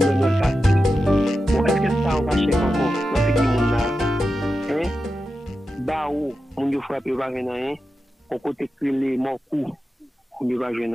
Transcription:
Already playing: G2
0.01 G4 G5 G6, muted nylon-string guitar stroke, cowbell, long guiro, maracas
0.22 E4 E5 E6, maracas
0.43 C3 E3 G3 C4 E4, cowbell, short guiro, maracas
0.63 G2 E3 G3 C4 E4 G4 G5 G6, cowbell, short guiro, maracas
0.83 G1 D3 G3 A#3 D4 G4, cowbell, long guiro, maracas
0.95 G1
1.05 G3 A#3 D4 G4 D5 D6, maracas
1.27 cowbell, short guiro, maracas
1.47 D2 A#3 A#4 A#5, short guiro, maracas
1.68 G3 G4 G5, muted nylon-string guitar stroke, cowbell, long guiro, maracas
1.89 A#3 A#4 A#5, maracas
2.10 C2 G3 A#3 D4 G4, cowbell, short guiro, maracas
2.31 D2 G3 A#3 D4 F4 G4 F5 F6, cowbell, short guiro, maracas
2.52 D2 D3 F3 A3 D4 F4 F5, cowbell, long guiro, maracas
2.62 D2
2.73 A3 C4 D4 F4, maracas
2.94 A3 A4 A5, cowbell, short guiro, maracas
3.15 A1 D4 F4, cowbell, short guiro, maracas
3.36 E4 F4 A4 F5 F6, muted nylon-string guitar stroke, cowbell, long guiro, maracas
3.57 D4 F4 A4 D5 D6, maracas
3.78 D3 A3 D4 F4 A4, cowbell, short guiro, maracas
3.99 A1 A3 D4 F4 G4 A4 G5 G6, cowbell, short guiro, maracas
4.20 G1 D3 G3 A#3 D4 G4 A#4, cowbell, long guiro, maracas
4.30 G1
4.41 G3 A#3 D4 G4 D5 D6, maracas
4.63 cowbell, short guiro, maracas
4.83 D2 A#3 G4 A#4 A#5, short guiro, maracas
5.04 G3 G4 G5, muted nylon-string guitar stroke, cowbell, long guiro, maracas
5.26 A#3 A#4 A#5, maracas
5.46 G2 G3 A#3 D4 G4, cowbell, short guiro, maracas
5.67 D2 G3 A#3 D4 G4 G5 G6, cowbell, short guiro, maracas
5.87 C2 C3 E3 G3 C4 E4 G4 G5, cowbell, long guiro, maracas
5.99 C2
6.09 E3 G3 C4 E4, maracas
6.30 C4 C5 C6, cowbell, short guiro, maracas
6.50 G2, cowbell, short guiro, maracas
6.72 G4 G5 G6, muted nylon-string guitar stroke, cowbell, long guiro, maracas
6.93 E4 E5 E6, maracas
7.13 C3 E3 G3 C4 E4, cowbell, short guiro, maracas
7.35 G2 E3 G3 C4 E4 G4 G5 G6, cowbell, short guiro, maracas
7.55 G1 D3 G3 A#3 D4 G4, cowbell, long guiro, maracas
7.66 G1
7.76 G3 A#3 D4 G4 D5 D6, maracas
7.97 cowbell, short guiro, maracas
8.19 D2 A#3 A#4 A#5, short guiro, maracas
8.39 G3 G4 G5, muted nylon-string guitar stroke, cowbell, high bongo, long guiro, maracas
8.60 A#3 A#4 A#5, high bongo, maracas
8.81 G2 G3 A#3 D4 G4, cowbell, low bongo, short guiro, maracas
9.02 D2 G3 A#3 D4 G4 G5 G6, cowbell, low bongo, short guiro, maracas

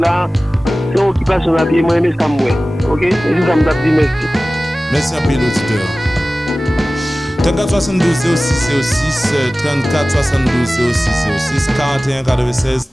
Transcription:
0.05 G#1, closed hi-hat
0.35 kick, closed hi-hat
0.54 B1, kick
0.65 B1 G#3 B3 D#4 F#4 A#4, snare, closed hi-hat
0.97 closed hi-hat
1.16 kick
1.26 D#2, kick, closed hi-hat
1.57 G#3 B3 D#4 F#4 B4, closed hi-hat
1.89 A1, closed hi-hat
2.20 snare, closed hi-hat
2.39 snare
2.48 G#1 G#3 B3 D#4 F#4 A#4, kick, closed hi-hat
2.80 kick, closed hi-hat
3.00 A#1
3.11 A#1 G#4, snare, closed hi-hat
3.33 F4
3.41 G#3 B3 D#4 F#4 A#4, open hi-hat
3.49 B4
3.54 D#4
3.61 kick
3.71 B1 F#4, closed hi-hat
4.02 kick, closed hi-hat
4.14 G#4
4.21 closed hi-hat
4.34 D#2 B4, snare, closed hi-hat
4.54 closed hi-hat
4.64 closed hi-hat
4.74 C#5
4.95 D#2 B4, closed hi-hat
5.16 A#4
5.24 F#3 C#4 D#4 F4 A4, kick, closed hi-hat
5.37 B4
5.45 A1
5.56 A1, snare, closed hi-hat
5.77 C#5
5.86 open hi-hat
5.97 B4
6.06 kick
6.16 D2, closed hi-hat
6.47 B3 C4 E4 F#4 A4, closed hi-hat
6.58 A4
6.66 kick, closed hi-hat
6.78 D2, snare, closed hi-hat
6.98 closed hi-hat
7.09 closed hi-hat
7.28 D2
7.38 C#2 B3 C#4 D#4 E4 G#4, kick, closed hi-hat
7.69 kick, closed hi-hat
7.89 B1
7.99 B1 F#4, snare, closed hi-hat
8.20 G#4
8.31 B3 C#4 D#4 E4 B4, open hi-hat
8.41 A#4
8.51 kick
8.60 A#1 B4, closed hi-hat
8.92 D#5, kick, closed hi-hat
9.12 closed hi-hat
9.18 A#4
9.22 G#1 B4, snare, closed hi-hat
9.43 closed hi-hat
9.54 A#4, closed hi-hat
9.84 F#1 A#3 C#4 D#4 E4 G#4, closed hi-hat
10.14 kick, closed hi-hat
10.26 F#4
10.34 E2, kick
10.45 E2 E4, snare, closed hi-hat
10.67 E5
10.76 open hi-hat
10.87 D#5
10.95 kick, closed hi-hat
11.06 D#2, kick, closed hi-hat
11.29 C#5
11.38 closed hi-hat
11.48 G#4
11.55 C2, kick, closed hi-hat
11.68 C2, snare, closed hi-hat
11.88 snare, closed hi-hat
11.99 closed hi-hat
12.18 C2
12.28 B1, kick, closed hi-hat
12.58 kick, closed hi-hat
12.79 D#2

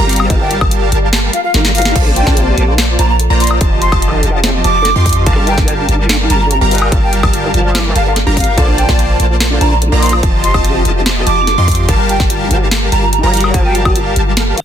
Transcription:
0.00 G1 G3 G4 A#4 F5 A#5
0.09 F4, closed hi-hat, open hi-hat
0.16 F5, closed hi-hat, high woodblock
0.30 G1 G3 F4 G4 A#4 F5 A5, kick, closed hi-hat
0.40 A#4 G5
0.51 F4, closed hi-hat
0.61 G1 G3 G4 A#4 F5 A5, kick, high woodblock
0.71 F4, closed hi-hat
0.82 F5
0.92 G1 G3 G4 A#4 F5 A5, closed hi-hat
1.03 D5
1.13 A4, snare, closed hi-hat
1.23 A#4
1.33 F4 F5, closed hi-hat
1.44 F4 F5
1.54 G1 G3 G4 A#4 F5 A#5, snare, closed hi-hat
1.65 A#4, snare
1.75 F4 F5, closed hi-hat, open hi-hat
1.82 F5, snare, closed hi-hat
1.96 A#1 A#3 F4 C5 D5 A5, kick, closed hi-hat, crash
2.06 D5
2.16 F4 G5, closed hi-hat
2.27 A#1 A#3 F4 C5 D5 A5, kick, snare
2.37 F4, closed hi-hat
2.47 A5
2.58 A#1 A#3 F4 A4 C5 D5 A5, closed hi-hat
2.68 F5
2.78 A#4, snare, closed hi-hat
2.89 D5
2.99 A#1 A#3 F4 C5 D5 A5 A#5, closed hi-hat
3.09 F4 A#5
3.20 A4, closed hi-hat
3.30 A#1 A#3 F4 C5 D5 A#5
3.40 F4 C6, closed hi-hat, open hi-hat
3.47 A5, closed hi-hat, high woodblock
3.61 F3 F4 G4 D#5 A5, kick, closed hi-hat
3.72 D#5
3.82 F4 C6, closed hi-hat
3.92 F1 F3 F4 G4 D#5 A5, kick, high woodblock
4.02 F4, closed hi-hat
4.13 A5
4.23 F1 F3 F4 G4 A4 D#5 A5, closed hi-hat
4.33 F5
4.44 C5, snare, closed hi-hat
4.54 D#5
4.64 F1 F3 F4 G4 D#5 A5 D6, closed hi-hat
4.75 F4
4.85 A4, snare, closed hi-hat
4.96 F2 F3 F4 G4 D#5 C6
5.06 F4, kick, closed hi-hat, open hi-hat
5.13 A5, closed hi-hat
5.26 G1 G3 F4 G4 A#4 F5 A5, kick, closed hi-hat
5.37 A#4
5.47 F4 G5, closed hi-hat
5.58 G1 G3 G4 A#4 F5 A5, kick, snare
5.68 F4, closed hi-hat
5.78 F5
5.89 G1 G3 G4 A#4 F5 A5, closed hi-hat
5.99 D5
6.09 A4, snare, closed hi-hat
6.20 A#4
6.30 G1 G3 F4 G4 A#4 F5 A5 A#5, closed hi-hat
6.41 F4 A#5
6.51 G4 A#5, closed hi-hat
6.61 G1 G3 G4 A#4 F5 A#5
6.71 F4, closed hi-hat, open hi-hat
6.78 F5, closed hi-hat, high woodblock
6.92 G1 G3 F4 G4 A#4 F5 A5, kick, closed hi-hat
7.03 A#4 G5
7.13 F4, closed hi-hat
7.23 G1 G3 G4 A#4 F5 A5, kick, high woodblock
7.33 F4, closed hi-hat
7.44 F5
7.54 G1 G3 G4 A#4 F5 A5, closed hi-hat
7.65 D5
7.75 A4, snare, closed hi-hat
7.85 A#4
7.95 G1 G3 G4 A4 A#4 F5 A5, closed hi-hat
8.06 G4 F5
8.16 G4, snare, closed hi-hat
8.27 G1 G3 F4 G4 A#4 F5 A#5
8.37 F5, kick, closed hi-hat, open hi-hat
8.44 F5, closed hi-hat
8.57 A#1 A#3 F4 C5 D5 A5, kick, closed hi-hat
8.68 D5
8.78 F4 G5, closed hi-hat
8.89 A#1 A#3 F4 C5 D5 A5, kick, snare
8.99 F4, closed hi-hat
9.10 A5
9.20 A#1 A#3 F4 A4 C5 D5 A5, closed hi-hat
9.30 F4
9.40 A#4, snare, closed hi-hat
9.51 D5
9.61 A#1 A#3 F4 C5 D5 A5 A#5, closed hi-hat
9.72 F4 A#5
9.82 A4, closed hi-hat
9.92 A#1 A#3 F4 C5 D5 A#5
10.02 F4 C6, closed hi-hat, open hi-hat
10.09 A5, closed hi-hat, high woodblock
10.23 F1 F3 F4 G4 D#5 A5, kick, closed hi-hat
10.34 D#5
10.44 F4 C6, closed hi-hat
10.54 F1 F3 F4 G4 D#5 A5, kick, high woodblock
10.65 F4, closed hi-hat
10.75 A5
10.85 F1 F3 F4 G4 A4 D#5 A5, closed hi-hat
10.96 F4
11.06 C5, snare, closed hi-hat
11.16 D#5
11.27 F1 F3 F4 G4 D#5 A5 D6, closed hi-hat
11.37 F4
11.47 A4, snare, closed hi-hat
11.58 F2 F3 F4 G4 D#5 C6
11.68 F4, kick, closed hi-hat, open hi-hat
11.75 A5, closed hi-hat
11.89 G1 G3 F4 G4 A#4 F5 A5, kick, closed hi-hat
11.99 A#4
12.09 F4 G5, closed hi-hat
12.20 G1 G3 G4 A#4 F5 A5, kick, snare
12.30 F4, closed hi-hat
12.41 F5
12.51 G1 G3 G4 A#4 F5 A5, closed hi-hat
12.61 F4
12.71 A4, snare, closed hi-hat
12.82 A#4
12.92 G1 G3 F4 G4 A#4 F5 A5 A#5, closed hi-hat
13.03 F4 A#5
13.13 G4 A#5, closed hi-hat
13.23 G1 G3 G4 A#4 F5 A#5
13.33 F4, closed hi-hat, open hi-hat
13.41 F5, closed hi-hat, high woodblock
13.54 G1 G3 F4 G4 A#4 F5 A5, kick, closed hi-hat
13.65 A#4 G5
13.75 F4, closed hi-hat
13.85 G1 G3 G4 A#4 F5 A5, kick, high woodblock
13.96 F4, closed hi-hat
14.06 F5
14.16 G1 G3 G4 A#4 F5 A5, closed hi-hat
14.27 F4
14.37 A4, snare, closed hi-hat
14.47 A#4

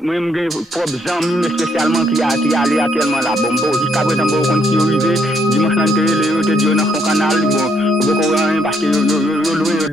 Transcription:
0.50 A#3 D#4 C5 D#6, shaker
0.71 shaker
0.87 shaker
1.07 shaker
1.22 shaker
1.43 shaker
1.58 shaker
1.79 shaker
1.94 shaker
2.15 shaker
2.30 shaker
2.50 shaker
2.65 shaker
3.01 shaker
3.22 shaker
3.36 C3 G#3 G4, shaker
3.57 shaker
3.73 shaker
3.94 shaker
4.09 shaker
4.28 shaker
4.44 shaker
4.64 shaker
4.80 shaker
5.00 shaker
5.16 shaker
5.36 shaker
5.51 shaker
5.87 shaker
6.07 shaker
6.22 F4 D#5, shaker
6.43 shaker
6.59 shaker
6.78 shaker
6.95 shaker
6.99 shaker
7.05 shaker
7.10 shaker
7.15 shaker
7.30 shaker
7.51 shaker
7.58 shaker
8.02 shaker
8.23 shaker
8.37 shaker
8.73 shaker
8.93 shaker
9.07 G3 D4 D#4, shaker
9.45 shaker
9.65 shaker
9.80 shaker

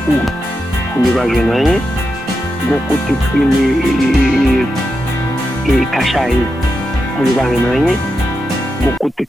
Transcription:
Already playing: D2 A3 C4 G4
0.10 F3 A3 C4 G4, shaker
0.28 F3
0.41 F3 A3 C4 G4, open hi-hat, shaker
0.59 F2
0.72 F3 A3 C4 G4, kick, shaker
0.89 shaker
1.03 F2 F3 A3 C4 G4, snare, open hi-hat, shaker
1.19 C2
1.34 A2 F3 A3 C4 G4, kick, shaker
1.64 C2 F3 A3 C4 G4, kick, open hi-hat, shaker
1.82 C2
1.96 F3 A3 C4 G4, kick, shaker
2.13 snare, shaker
2.27 F3 A3 C4 G4, snare, open hi-hat, shaker
2.43 F2
2.58 F3 A3 C4 G4, shaker
2.75 D2, shaker
2.89 F3 A3 C4 G4, open hi-hat, shaker
3.06 C2
3.19 F3 A3 C4 G4, kick, shaker
3.38 shaker
3.50 F3 A3 C4 G4, snare, open hi-hat, shaker
3.82 F3 A3 C4 G4, snare, shaker
3.99 G2, snare, shaker
4.14 C2 C3 E3 G3 B3 G4, kick, crash, shaker
4.31 G2
4.44 C3 E3 G3 B3 G4, kick, shaker
4.62 shaker
4.75 C3 E3 G3 B3 G4, snare, open hi-hat, shaker
4.92 B1
5.06 C3 E3 G3 B3 G4, shaker
5.24 C3
5.37 C3 E3 G3 B3 G4, open hi-hat, shaker
5.55 C2
5.68 C3 E3 G3 B3 G4, kick, shaker
5.84 shaker
5.98 C2 C3 E3 G3 B3 G4, snare, open hi-hat, shaker
6.17 G2
6.29 E2 C3 E3 G3 B3 G4, kick, shaker
6.61 G2 C3 E3 G3 B3 G4, kick, open hi-hat, shaker
6.79 G2
6.92 C3 E3 G3 B3 G4, kick
7.09 shaker
7.23 C3 E3 G3 B3 G4, snare, open hi-hat, shaker
7.40 C2
7.55 C3 E3 G3 B3 G4, shaker
7.72 B1
7.86 C3 E3 G3 B3 G4, open hi-hat, shaker
8.03 G2
8.18 C3 E3 G3 B3 G4, kick, shaker
8.34 shaker
8.49 C3 E3 G3 B3 G4, snare, open hi-hat, shaker
8.80 C3 E3 G3 B3 G4, kick, shaker

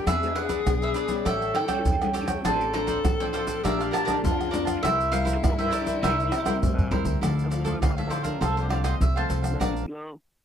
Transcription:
0.07 E2 E3 B3 D4 G#4 B4 E5, pandeiro, tamborim, shaker, surdo
0.23 B3 D4 G#4, pandeiro, shaker
0.35 D4 G#4 B4 E5 F#5, pandeiro
0.49 D4 G#4 B4 E5, pandeiro, shaker, surdo
0.66 B1 B2 B3 D4 G#4, pandeiro, tamborim, shaker, surdo
0.82 G#4 B4 E5, pandeiro, shaker
0.94 D4 G#4 B4 D5 E5, pandeiro, shaker
1.08 G3 C#4 E4 G#4 B4 E5, pandeiro, shaker, surdo
1.25 A1 A2 G4 A4 C#5 E5 G5, pandeiro, tamborim, shaker, surdo
1.41 A4 C#5 G5, pandeiro, shaker
1.54 G4 A4 C#5 G5, pandeiro, tamborim
1.68 G3 C#4 E4 G4 A4 C#5 G5, pandeiro, tamborim, shaker, surdo
1.85 E2 E3, pandeiro, shaker, surdo
2.01 G3 C#4 E4, pandeiro, tamborim, shaker
2.13 G4 A4 C#5 G5, pandeiro, shaker
2.28 A4 C#5 G5, pandeiro, tamborim, shaker, surdo
2.45 A1 A2 F3 C4 D4 F4 A4 C5 D5 A5, pandeiro, tamborim, shaker, surdo
2.61 pandeiro, shaker
2.73 F3 C4 D4 F4 A4 C5 D5 A#5, pandeiro
2.87 F4 A4 C5 D5, pandeiro, shaker, surdo
3.05 A1 A2, pandeiro, tamborim, shaker, surdo
3.20 F3 C4 D4 A4 C5 D5 G5, pandeiro, shaker
3.33 F4 A4 C5 D5 F5, pandeiro, shaker
3.47 A4 C5 D5, pandeiro, shaker, surdo
3.63 A#1 A#2 F3 A3 D4 G4 A#4 D5 E5 F5 A5, pandeiro, tamborim, shaker, surdo
3.79 D5 F5 A5, pandeiro, shaker
3.91 A#4 D5 F5 A5, pandeiro, tamborim, shaker
4.05 F3 A3 D4 A#4 D5 F5 A5, pandeiro, tamborim, shaker, surdo
4.24 F2 F4, pandeiro, shaker, surdo
4.41 pandeiro, tamborim, shaker
4.51 F3 A3 D4 A#4 D5 F5 A5, pandeiro, shaker
4.65 D5 F5 A5, pandeiro, tamborim, shaker, surdo
4.83 C2 C3 G3 A#3 E4 A#4 C5 E5, pandeiro, tamborim, shaker, surdo
5.00 pandeiro, shaker
5.11 G3 A#3 E4 A#4 C5 E5 F5, pandeiro, shaker
5.25 E4 A#4 C5 E5, pandeiro, shaker, surdo
5.43 G2, pandeiro, tamborim, shaker, surdo
5.58 G3 A#3 E4 A#4 C5 E5, pandeiro, shaker
5.71 E4 A#4 C5 D5 E5, pandeiro, shaker
5.85 A#4 C5 E5, pandeiro, shaker, surdo
6.02 C2 C3 G3 A#3 E4 A#4 C5 E5, pandeiro, tamborim, shaker, surdo
6.19 A#4 C5 E5, pandeiro, shaker
6.31 E4 A#4 C5 E5, pandeiro, tamborim, shaker
6.45 G3 A#3 E4 A#4 C5 E5, pandeiro, tamborim, shaker, surdo
6.63 G2 A2 C4, surdo, pandeiro, shaker
6.78 G2, surdo, pandeiro, shaker
6.91 E2 G3 A#3 E4 A#4 C5 E5, pandeiro, surdo
7.04 D2 A#4 C5 E5, pandeiro, shaker, surdo
7.21 D2 D3 F3 A3 E4 A4 D5 F5, pandeiro, tamborim, shaker, surdo
7.39 pandeiro, shaker
7.50 E4 A4 D5 F5, pandeiro, shaker
7.64 F3 A3 E4 A4 D5 F5, pandeiro, shaker, surdo
7.81 D2 A2 F5, pandeiro, tamborim, shaker, surdo
7.97 F3 A3 E4 A4 D5 E5 F5, pandeiro, shaker
8.10 E4 A4 C5 D5 F5, pandeiro, shaker, surdo
8.23 A4 A#4 D5 F5, pandeiro, shaker, surdo
8.41 C2 C3 F3 A3 C4 F4 A4 C5 F5, pandeiro, tamborim, shaker, surdo
8.57 C5, pandeiro, shaker
8.69 F3 A3 C4 F4 A4 C5 D5 F5, pandeiro, tamborim
8.84 F4 A4 C5 D#5 F5, pandeiro, tamborim, shaker, surdo
9.01 C2 C3 E5, pandeiro, shaker, surdo
9.16 F3 A3 C4 A4 C5 F5 A5, pandeiro, tamborim, shaker
9.29 C2 F4 A4 C5 F5, pandeiro, shaker
9.42 A4 C5 F5, pandeiro, tamborim, shaker, surdo
9.60 A#1 A#2 F3 A3 D4 A#4 D5 F5 A5, pandeiro, tamborim, shaker, surdo
9.76 pandeiro, shaker

